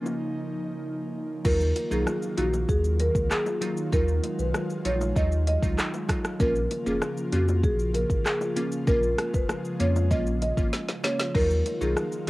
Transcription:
Already playing: C#3 F3 A#3 C#4 D#4 F4
0.06 high bongo, shaker
1.45 D#2 D#3 F#3 A#3 D#4 F4 A#4, kick, crash, shaker
1.61 shaker
1.76 closed hi-hat, high bongo, shaker
1.91 B1 F#3 D#4 F4 G#4, shaker
2.07 cross-stick, high bongo, shaker
2.22 shaker
2.37 A#1 F#3 D#4 F4 F#4, closed hi-hat, shaker
2.54 high bongo, shaker
2.69 D#2 G#4, kick, shaker
2.84 shaker
2.99 A#4, closed hi-hat, high bongo, shaker
3.15 C#2, kick, shaker
3.31 G#4, cross-stick, clap, shaker
3.46 high bongo, shaker
3.61 F#3 D#4 F4, closed hi-hat, low bongo, shaker
3.77 shaker
3.92 D#2 F#3 G#3 D#4 F4 A#4, kick, shaker
4.08 shaker
4.23 closed hi-hat, high bongo, shaker
4.39 B1 B4, shaker
4.54 cross-stick, high bongo, shaker
4.70 shaker
4.85 A#1 F#3 D#4 F4 C#5, closed hi-hat, shaker
5.01 high bongo, shaker
5.16 D#2 F#3 D#4 F4 D#5, kick, shaker
5.32 shaker
5.47 D#5, closed hi-hat, high bongo, shaker
5.62 C#2 F#3 D#4 F4, kick, shaker
5.78 cross-stick, clap, shaker
5.94 high bongo, shaker
6.09 F#3 D#4 F4, kick, cross-stick, closed hi-hat, low bongo, shaker
6.25 cross-stick, shaker
6.40 A#1 C#3 F3 A#3 C#4 F4 A#4, kick, shaker
6.56 shaker
6.71 closed hi-hat, high bongo, shaker
6.86 F1 A#3 C#4 F4 G#4, shaker
7.02 cross-stick, high bongo, shaker
7.17 shaker
7.32 F2 A#3 C#4 F4 F#4, closed hi-hat, shaker
7.48 high bongo, shaker
7.64 A#1 G#4, kick, shaker
7.79 shaker
7.94 A#4, closed hi-hat, high bongo, shaker
8.10 G#1, kick, shaker
8.25 G#4, cross-stick, clap, shaker
8.41 high bongo, shaker
8.56 A#3 C#4 F4, closed hi-hat, low bongo, shaker
8.72 shaker
8.87 A#1 G#3 A#3 C#4 F4 A#4, kick, shaker
9.03 shaker
9.18 cross-stick, closed hi-hat, high bongo, shaker
9.34 F1 B4, kick, shaker
9.49 cross-stick, high bongo, shaker
9.65 shaker
9.80 F2 A#3 C#4 F4 C#5, closed hi-hat, shaker
9.96 high bongo, shaker
10.11 A#1 A#3 C#4 F4 D#5, kick, shaker
10.27 shaker
10.42 D#5, closed hi-hat, high bongo, shaker
10.57 G#1 A#3 C#4 F4, kick, shaker
10.73 snare, shaker
10.89 snare, high bongo, shaker
11.03 A#3 C#4 F4 C#5, snare, closed hi-hat, low bongo, shaker
11.19 snare, shaker
11.34 D#2 D#3 F#3 A#3 D#4 F4 A#4, kick, crash
11.50 shaker
11.66 closed hi-hat, high bongo, shaker
11.81 B1 F#3 D#4 F4 G#4, shaker
11.97 cross-stick, high bongo, shaker
12.12 shaker

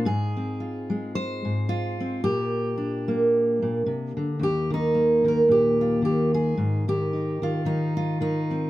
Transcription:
0.05 G#2 G#4
0.37 C4
0.60 F4
0.90 G#3
1.15 C5
1.45 G#2
1.69 F4
2.00 C4
2.24 A#2 G4
2.78 D4
3.08 A#3
3.62 A#2
3.86 C3
4.17 D3
4.39 D#2 G4
4.70 D#3 D#4
4.95 A#3
5.24 D#3 A#4
5.48 A#2 G4
5.81 F4
6.02 D#3 G4
6.34 G#4
6.57 G#2
6.88 D#3 G4
7.13 D#4
7.42 D#3 F4
7.65 D#3 D#4
7.97 F4
8.21 D#3 D#4
8.51 C4

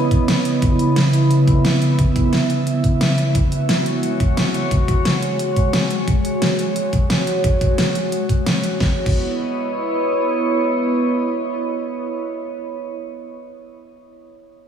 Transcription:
Already playing: C#3 B3 E4 D#5
0.11 kick, closed hi-hat
0.28 snare, closed hi-hat
0.45 closed hi-hat
0.62 E5, kick, closed hi-hat
0.79 closed hi-hat
0.96 snare, closed hi-hat
1.13 closed hi-hat
1.31 closed hi-hat
1.48 kick, closed hi-hat
1.65 snare, closed hi-hat
1.82 closed hi-hat
1.99 kick, closed hi-hat
2.16 kick, closed hi-hat
2.33 snare, closed hi-hat
2.50 closed hi-hat
2.67 closed hi-hat
2.84 kick, closed hi-hat
3.01 snare, closed hi-hat
3.18 closed hi-hat
3.35 G#3 F#4 C#5, kick, closed hi-hat
3.52 closed hi-hat
3.69 snare, closed hi-hat
3.86 closed hi-hat
4.03 closed hi-hat
4.20 kick, closed hi-hat
4.37 snare, closed hi-hat
4.54 closed hi-hat
4.71 kick, closed hi-hat
4.88 kick, closed hi-hat
5.05 snare, closed hi-hat
5.22 closed hi-hat
5.39 closed hi-hat
5.56 kick, closed hi-hat
5.73 snare, closed hi-hat
5.90 closed hi-hat
6.08 kick, closed hi-hat
6.25 closed hi-hat
6.42 snare, closed hi-hat
6.59 closed hi-hat
6.76 closed hi-hat
6.93 kick, closed hi-hat
7.10 snare, closed hi-hat
7.27 closed hi-hat
7.44 kick, closed hi-hat
7.61 kick, closed hi-hat
7.78 snare, closed hi-hat
7.95 closed hi-hat
8.12 closed hi-hat
8.29 kick, closed hi-hat
8.46 snare, closed hi-hat
8.64 closed hi-hat
8.80 B3 E4 C#5 D#5, kick, snare
9.06 kick, crash

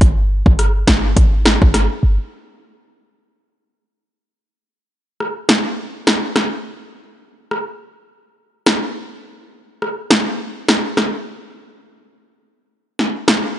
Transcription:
0.01 G1, kick, closed hi-hat
0.46 G1, kick
0.59 cross-stick, closed hi-hat
0.87 G1, kick, cross-stick, snare
1.17 G#1, kick, closed hi-hat
1.46 cross-stick, snare
1.62 G1, kick
1.74 cross-stick, snare, closed hi-hat
2.03 G1
5.20 cross-stick
5.49 cross-stick, snare
6.07 cross-stick, snare
6.36 cross-stick, snare
7.51 cross-stick
8.66 cross-stick, snare
9.82 cross-stick
10.11 cross-stick, snare
10.69 cross-stick, snare
10.97 cross-stick, snare
12.99 snare
13.28 cross-stick, snare

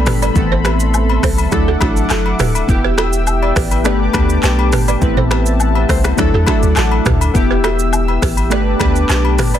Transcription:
Already playing: G3 A3 B3 D4 A4 D5 G5 B5
0.06 G1 G4 B4, finger snap, cross-stick, mid tom, open hi-hat, shaker
0.22 B4 D5, high agogo, shaker
0.34 A1 E3 A3 B3 C4 A4 E5 C6, kick, shaker
0.52 A4 C5
0.65 G4 B4, finger snap, cross-stick, high agogo, shaker
0.80 shaker
0.94 low woodblock, shaker
1.09 high agogo
1.23 C2 A4 C5, finger snap, kick, cross-stick, open hi-hat, shaker
1.38 high agogo, shaker
1.51 D2 F#3 A3 D4 E4 A4 F#5 D6, finger snap, kick, cross-stick, shaker
1.68 F#4 A4
1.80 A1 F#3 A3 D4 E4 F#4 A4, finger snap, kick, cross-stick, high agogo, shaker
1.97 shaker
2.10 F#1 F#4 A4, clap, low woodblock, shaker
2.26 high agogo
2.39 D1 G4 B4, finger snap, cross-stick, mid tom, open hi-hat, shaker
2.55 high agogo, shaker
2.67 E1 B3 E4 G4 G5 E6, kick, shaker
2.85 G4 B4
2.98 F#4 A4, finger snap, cross-stick, high agogo, shaker
3.13 shaker
3.27 E5, low woodblock, shaker
3.42 D5, high agogo
3.56 A1 G4 B4, finger snap, kick, cross-stick, open hi-hat, shaker
3.71 B4, high agogo, shaker
3.84 G1 A3 B3 D4 G4 B4 D5 A5 D6, finger snap, cross-stick, shaker
4.13 D2 A3 B3 D4 G4 B4, finger snap, kick, cross-stick, high agogo, shaker
4.30 shaker
4.43 B1 G4 B4, clap, low woodblock, shaker
4.59 high agogo
4.72 G1 G4 B4, finger snap, cross-stick, mid tom, open hi-hat, shaker
4.88 B4 D5, high agogo, shaker
5.01 A1 A3 B3 C4 E4 B4 E5 A5, kick, shaker
5.17 A4 C5, mid tom
5.31 G4 B4, finger snap, cross-stick, high agogo, shaker
5.46 shaker
5.60 F#5, low woodblock, shaker
5.75 E5, high agogo
5.89 C2 A4 C5, finger snap, kick, cross-stick, open hi-hat, shaker
6.04 B4, finger snap, cross-stick, high agogo, shaker
6.17 D2 F#3 A3 D4 E4 A4 E5 F#5 D6, finger snap, kick, cross-stick, shaker
6.33 E2 F#4 A4
6.46 F#3 A3 D4 E4 F#4 A4 E5, finger snap, kick, cross-stick, high agogo, shaker
6.63 D2, shaker
6.76 A1 F#4 A4 A5, clap, low woodblock, shaker
6.91 high agogo
7.06 D2 G4 B4, finger snap, kick, cross-stick, mid tom, shaker
7.21 high agogo, shaker
7.34 E1 B3 E4 G4 G5 E6, kick, shaker
7.51 G4 B4
7.64 F#4 A4, finger snap, cross-stick, high agogo, shaker
7.79 shaker
7.93 low woodblock, shaker
8.08 high agogo
8.22 A1 G4 B4, finger snap, kick, cross-stick, open hi-hat, shaker
8.37 high agogo, shaker
8.50 G1 A3 B3 D4 G4 B4 D5 A5 D6, finger snap, cross-stick, shaker
8.79 D2 A3 B3 D4 G4 B4, finger snap, kick, cross-stick, high agogo, shaker
8.96 shaker
9.09 B1 G4 B4, clap, low woodblock, shaker
9.25 high agogo
9.38 G1 G4 B4, finger snap, cross-stick, mid tom, open hi-hat, shaker
9.54 B4 D5, high agogo, shaker

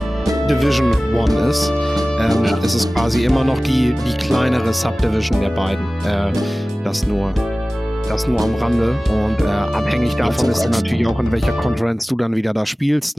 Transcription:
Already playing: A1 A2 C#3 G3 A3 C#4 E4 A4 D5
0.25 C#2 G3 A3 A#3 E4 A4 E5, snare, closed hi-hat
0.33 C#4
0.60 C#5, closed hi-hat
0.93 C#2 A4, kick, closed hi-hat
1.26 D2 D3 A3 D4 E4 F4 A4 D5, kick, snare
1.34 F4
1.62 snare
1.96 snare
2.27 F2 D4 F4 G4, snare
2.37 A4
2.46 snare
2.63 snare
2.80 snare
2.95 C#2, snare
3.13 snare
3.28 D2 D3 F3 A3 D4 F4 G4 A4 F5, kick, crash
3.62 A4, closed hi-hat
3.96 C#5, snare, closed hi-hat
4.30 F2 D4 F4 A4 C#5, snare, closed hi-hat
4.65 closed hi-hat
4.98 D#2 A4, kick, closed hi-hat
5.30 E2 E3 B3 D4 E4 G#4 B4 D5, kick, closed hi-hat
5.35 G#4
5.66 closed hi-hat
6.00 snare, closed hi-hat
6.32 G#2 B3 E4 F#4 D5, snare, closed hi-hat
6.41 G#4
6.67 B4, closed hi-hat
7.02 G#1 F#5, kick, closed hi-hat
7.34 A1 A2 E3 A3 C#4 E4 G4 C#5, kick, closed hi-hat
7.70 C#4 E4 A4, closed hi-hat
8.03 snare, closed hi-hat
8.36 C#2 A3 E4 G4 A4, snare, closed hi-hat
8.40 E4 G4 C#5
8.72 closed hi-hat
9.05 C#2, kick, closed hi-hat
9.38 D2 D3 F3 A3 D4 E4 F4 G#4 A4 D5, kick, closed hi-hat
9.45 F4 A4
9.73 closed hi-hat
10.06 snare, closed hi-hat
10.39 F2 A3 D4 F4 E5, snare
10.60 snare
10.75 high tom
10.92 mid tom
11.09 C#2, mid tom
11.26 floor tom
11.42 D2 F3 A3 D4 F4 A4 D5, kick, floor tom, china

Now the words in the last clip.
Division One ist. Ähm, ja. Es ist quasi immer noch die, die kleinere Subdivision der beiden. Äh, das nur, das nur am Rande. Und äh, abhängig davon ist natürlich auch, in welcher Conference du dann wieder da spielst.